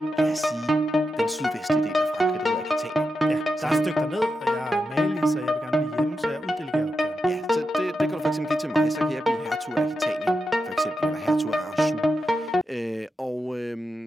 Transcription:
synth arpeggio sound
Already playing: D#4
0.18 D#4
0.44 D#5
0.69 D#4
0.94 D#4
1.19 A#4
1.44 F#5
1.70 D#4
1.95 D#5
2.20 F#4
2.45 A#4
2.71 D#5
2.96 D#4
3.21 D#4
3.46 D#5
3.71 D#4
3.97 D#4
4.22 A#4
4.47 A#4
4.72 G#4
4.97 D#4
5.23 D#4
5.48 D#5
5.73 D#4
5.98 D#4
6.23 A#4
6.49 F#5
6.74 D#4
6.99 D#5
7.24 F#4
7.50 A#4
7.75 D#5
8.00 D#4
8.25 D#4
8.51 D#5
8.76 D#4
9.01 D#4
9.26 A#4
9.51 F#5
9.77 D#4
10.02 D#5
10.27 F#4
10.52 A#4
10.78 D#5
11.03 D#4
11.28 D#4
11.53 D#5
11.78 D#4
12.03 D#4
12.29 A#4
12.54 F#4

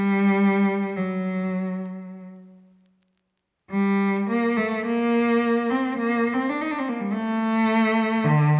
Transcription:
cello
Already playing: G3
0.96 F#3
3.71 G3
4.29 A#3
4.57 A3
4.85 A#3
5.70 C4
5.98 A#3
6.34 C4
6.49 D4
6.61 D#4
6.71 D4
6.79 C4
6.88 A#3
7.00 G3
7.12 A3
8.24 D3

